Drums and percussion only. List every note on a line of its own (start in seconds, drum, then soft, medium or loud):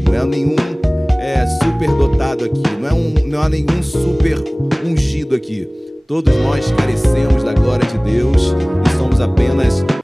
0.06 kick loud
0.06 closed hi-hat medium
0.32 closed hi-hat medium
0.58 snare loud
0.58 clap loud
0.58 closed hi-hat medium
0.84 kick medium
0.84 closed hi-hat medium
1.09 kick loud
1.09 closed hi-hat medium
1.36 kick medium
1.36 closed hi-hat medium
1.61 snare loud
1.61 clap medium
1.61 closed hi-hat medium
1.87 open hi-hat medium
2.01 kick medium
2.13 kick loud
2.13 closed hi-hat medium
2.39 closed hi-hat medium
2.65 snare loud
2.65 clap loud
2.65 closed hi-hat medium
2.90 kick medium
2.90 closed hi-hat medium
3.16 kick loud
3.16 closed hi-hat medium
3.31 closed hi-hat soft
3.43 kick medium
3.43 closed hi-hat medium
3.68 snare loud
3.68 clap medium
3.68 closed hi-hat medium
3.94 open hi-hat medium
4.20 kick loud
4.20 closed hi-hat medium
4.46 closed hi-hat medium
4.72 snare loud
4.72 clap loud
4.72 closed hi-hat medium
4.85 closed hi-hat soft
4.97 kick medium
4.97 closed hi-hat medium
6.27 kick loud
6.27 crash loud
6.53 closed hi-hat medium
6.78 snare loud
6.78 clap loud
6.78 closed hi-hat loud
6.92 closed hi-hat medium
7.04 kick medium
7.04 closed hi-hat medium
7.30 kick loud
7.30 closed hi-hat medium
7.56 kick medium
7.56 closed hi-hat medium
7.82 snare loud
7.82 clap medium
7.82 closed hi-hat medium
8.08 open hi-hat medium
8.34 kick loud
8.34 closed hi-hat medium
8.60 closed hi-hat medium
8.86 snare loud
8.86 clap loud
8.86 closed hi-hat medium
9.00 closed hi-hat medium
9.12 kick medium
9.12 closed hi-hat medium
9.37 kick loud
9.37 closed hi-hat medium
9.51 closed hi-hat soft
9.63 kick medium
9.63 closed hi-hat medium
9.89 snare loud
9.89 clap medium
9.89 closed hi-hat medium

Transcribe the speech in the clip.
não há nenhum é, superdotado aqui, não, é um, não há nenhum super ungido aqui. Todos nós carecemos da glória de Deus e somos apenas